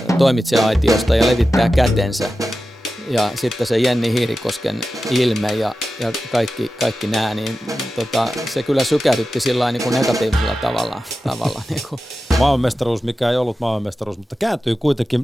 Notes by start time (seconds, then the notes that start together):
0.09 mid tom
0.55 snare
0.75 kick
0.87 snare, hi-hat pedal
1.08 kick
1.21 snare
1.41 kick
1.53 mid tom
1.73 kick
1.86 floor tom, hi-hat pedal
2.07 floor tom
2.20 snare
2.39 snare
2.52 ride
2.85 hi-hat pedal, ride
3.18 hi-hat pedal, ride
3.38 ride
3.51 ride
3.84 hi-hat pedal, ride
4.04 ride
4.17 ride
4.37 ride
4.49 ride
4.82 hi-hat pedal, ride
4.94 snare
5.03 snare, ride
5.15 hi-hat pedal, ride
5.36 ride
5.49 ride
5.81 hi-hat pedal, ride
6.01 ride
6.14 hi-hat pedal, ride
6.35 ride
6.48 ride
6.81 hi-hat pedal, ride
7.01 ride
7.14 hi-hat pedal, ride
7.46 ride
7.67 snare
7.79 hi-hat pedal, ride
8.00 ride
8.13 hi-hat pedal, ride
8.25 snare
8.33 snare, ride
8.47 ride
8.79 hi-hat pedal, ride
9.00 ride
9.12 hi-hat pedal, ride
9.33 ride
9.46 ride
9.79 snare, hi-hat pedal
9.90 snare
10.02 snare
10.13 snare
10.33 kick, crash
10.78 closed hi-hat
11.11 closed hi-hat
11.31 open hi-hat
11.44 open hi-hat
11.77 closed hi-hat
11.97 open hi-hat
12.10 open hi-hat
12.30 kick, snare, crash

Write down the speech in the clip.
toimitsijaitiosta ja levittää kätensä, ja sitten se Jenni Hiirikosken ilme ja, ja kaikki, kaikki nämä, niin tota, se kyllä sykähdytti sillä niin kuin negatiivisella tavalla. tavalla niin kuin. Maailmanmestaruus, mikä ei ollut maailmanmestaruus, mutta kääntyy kuitenkin.